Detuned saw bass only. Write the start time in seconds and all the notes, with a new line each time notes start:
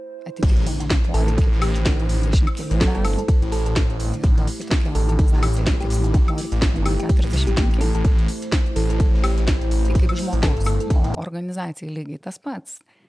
0.43 A1
1.14 A1
1.52 A1
1.99 A1
2.71 A1
2.95 G1
3.42 A1
4.24 A1
4.95 A1
5.33 A1
5.80 A1
6.52 A1
6.76 G1
7.23 A1
7.33 C2
7.47 A1
7.57 A1
7.95 A1
8.05 A1
8.76 A1
9.14 A1
9.61 A1
10.33 A1
10.57 G1
11.04 A1